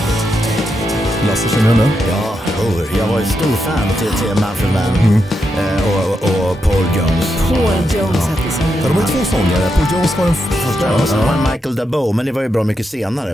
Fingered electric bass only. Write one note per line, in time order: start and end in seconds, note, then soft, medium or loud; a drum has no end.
0.10 0.32 A1 medium
0.33 0.55 A1 medium
0.57 0.79 A1 medium
0.81 1.03 A1 loud
1.05 1.27 A1 medium
1.29 1.51 A1 medium
1.53 1.75 A1 medium
1.76 1.98 F#1 medium
2.00 2.22 G1 medium
2.24 muted fingered electric bass stroke soft
2.36 muted fingered electric bass stroke soft
2.48 2.58 F2 medium
2.58 2.81 G1 medium
2.95 3.27 G1 medium
3.30 3.74 E2 loud
3.77 3.99 A1 loud
4.01 muted fingered electric bass stroke soft
4.13 4.23 G1 medium
4.23 4.46 G1 medium
4.60 4.93 B1 medium
4.95 5.06 E2 loud
5.07 5.29 G1 medium
5.43 5.76 D2 medium
5.79 6.00 G1 loud
6.03 muted fingered electric bass stroke soft
6.14 muted fingered electric bass stroke soft
6.27 6.37 F2 medium
6.38 6.60 G1 medium
6.73 7.06 G1 loud
7.09 7.52 E2 loud
7.56 7.78 A1 loud
7.79 muted fingered electric bass stroke soft
7.91 8.01 G1 medium
8.02 8.24 G1 medium
8.37 8.60 B1 medium
8.61 8.83 E2 loud
8.84 9.07 G1 medium
9.08 9.30 C2 loud
9.32 9.43 A1 loud
9.44 9.55 F2 loud
9.56 9.77 G1 medium
9.79 10.01 G1 medium
10.03 10.24 G1 loud
10.27 10.48 G1 loud
10.51 10.72 G1 medium
10.74 10.95 D2 medium
10.98 11.19 E1 loud
11.22 11.43 E1 loud
11.46 11.57 D2 loud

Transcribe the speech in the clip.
Lasse, känner du igen det? Ja, oh, jag var ju stor fan till, till Manfred Mann eh, och, och Paul Jones. Paul Jones ja. hette sångaren. Ja, de var ju två sångare. Paul Jones var den första. Första, och sen Ja. var Michael Daboe, men det var ju bra mycket senare.